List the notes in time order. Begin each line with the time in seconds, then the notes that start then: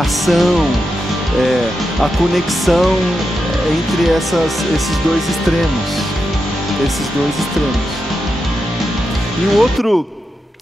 0.02 G1 G2 D3 G3, kick, crash
0.19 G1 G2 D3 G3, crash
0.38 G1 G2 D3 G3, snare, crash
0.57 G1 G2 D3 G3, kick, crash
0.74 G1 G2 D3 G3, kick, crash
0.91 G1 G2 D3 G3, crash
1.09 G1 G2 D3 G3, snare, crash
1.27 F1 F2 C3 F3, kick, crash
1.43 F1 F2 C3 F3, crash
1.60 F1 F2 C3 F3, crash
1.78 F1 F2 C3 F3, snare, crash
1.96 F1 F2 C3 F3, kick, crash
2.14 F1 F2 C3 F3, kick, crash
2.31 F1 F2 C3 F3, crash
2.48 F1 F2 C3 F3, snare, crash
2.66 D2 F2 C3 F3, kick, crash
2.84 A#1 A#2 F3 A#3, kick, crash
3.00 A#1 A#2 F3 A#3, crash
3.17 A#1 A#2 F3 A#3, snare, crash
3.36 A#1 A#2 F3 A#3, kick, crash
3.54 A#1 A#2 F3 A#3, kick, crash
3.71 A#1 A#2 F3 A#3, crash
3.88 B1 A#2 F3 A#3, snare, crash
4.05 C2 C3 G3 C4, kick, crash
4.23 C2 C3 G3 C4, crash
4.40 C2 C3 G3 C4, crash
4.58 C2 C3 G3 C4, snare, crash
4.75 C2 C3 G3 C4, kick, crash
4.92 C2 C3 G3 C4, kick, crash
5.10 C2 C3 G3 C4, crash
5.28 C2 C3 G3 C4, snare, crash
5.44 A1 C3 G3 C4, kick, crash
5.62 G1 G2 D3 G3, kick, crash
5.79 G1 G2 D3 G3, crash
5.97 G1 G2 D3 G3, snare, crash
6.15 G1 G2 D3 G3, kick, crash
6.33 G1 G2 D3 G3, kick, crash
6.50 G1 G2 D3 G3, crash
6.68 G1 G2 D3 G3, snare, crash
6.86 F1 F2 C3 F3, kick, crash
7.04 F1 F2 C3 F3, crash
7.21 F1 F2 C3 F3, crash
7.39 F1 F2 C3 F3, snare, crash
7.56 F1 F2 C3 F3, kick, crash
7.74 F1 F2 C3 F3, kick, crash
7.90 F1 F2 C3 F3, crash
8.09 F1 F2 C3 F3, snare, crash
8.27 D2 F2 C3 F3, kick, crash
8.44 A#1 A#2 F3 A#3, kick, crash
8.62 A#1 A#2 F3 A#3, crash
8.79 A#1 A#2 F3 A#3, snare, crash
8.97 A#1 A#2 F3 A#3, kick, crash
9.14 A#1 A#2 F3 A#3, kick, crash
9.31 A#1 A#2 F3 A#3, crash
9.49 A#1 A#2 F3 A#3, snare, crash
9.67 C2 C3 G3 C4, kick, crash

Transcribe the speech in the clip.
ação, é, a conexão entre essas, esses dois extremos. Esses dois extremos. E um outro